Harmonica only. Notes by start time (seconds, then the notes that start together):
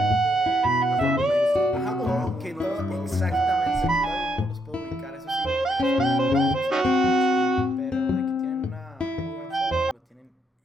Already playing: F#5
0.65 B5
0.83 F#5
1.00 E5
1.17 D5
3.33 F#5
3.88 B5
4.04 G#5
5.28 G5
5.46 C5
5.65 G5
5.82 C5
6.00 G5
6.19 C5
6.35 G5
6.54 C5
6.71 C#4 D#4 F#4
9.53 G5
9.71 C5